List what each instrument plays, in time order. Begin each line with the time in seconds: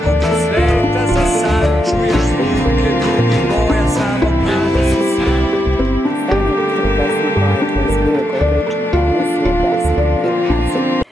Already playing: string quartet F3 A3 D4
0.05 analog synth bass D2, felt piano D5
0.31 felt piano A4
0.57 analog synth bass D2, felt piano F4
0.84 felt piano D4
1.09 analog synth bass D1, felt piano F4
1.35 felt piano A4
1.49 analog synth bass D2
1.62 analog synth bass D2, felt piano D5
1.87 string quartet D3 A#3 C4 F4, felt piano F4
2.14 analog synth bass A#1, felt piano D4
2.39 felt piano C4
2.65 analog synth bass A#1, felt piano A#4
2.92 felt piano F4
3.18 analog synth bass A#2, felt piano A#4
3.43 felt piano F4
3.57 analog synth bass A#1
3.70 analog synth bass A#1, felt piano D4
3.96 string quartet G3 E4, felt piano C4
4.22 analog synth bass C2, felt piano E4
4.49 felt piano G4
4.75 analog synth bass C2, felt piano C5
5.00 felt piano G4
5.27 analog synth bass C2, felt piano G4
5.53 felt piano G4
5.66 analog synth bass C2
5.79 analog synth bass G1, felt piano C4
6.05 string quartet D3 G3 A3 A#3 G4, felt piano D4
6.31 analog synth bass G1, felt piano G4
6.58 felt piano A4
6.83 analog synth bass G1, felt piano A#4
7.09 felt piano A4
7.36 analog synth bass G2, felt piano G4
7.62 felt piano D4
7.75 analog synth bass G1
7.88 analog synth bass G1, felt piano A#4
8.14 string quartet F3 D4, felt piano A4
8.40 analog synth bass D2, felt piano D5
8.67 felt piano A4
8.93 analog synth bass D2, felt piano F4
9.20 felt piano D4
9.45 analog synth bass D1, felt piano F4
9.72 felt piano A4
9.84 analog synth bass D2
9.97 analog synth bass D2, felt piano D5
10.23 string quartet D3 A#3 C4 F4, felt piano F4
10.49 analog synth bass A#1, felt piano D4
10.75 felt piano C4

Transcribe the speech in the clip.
oko sveta za san, čuješ zvuke drugih boja samo kada si sam. Stevane, prva pesma koja je tvoj izborio, o kojoj pričamo danas, je pesma Vilenjaci.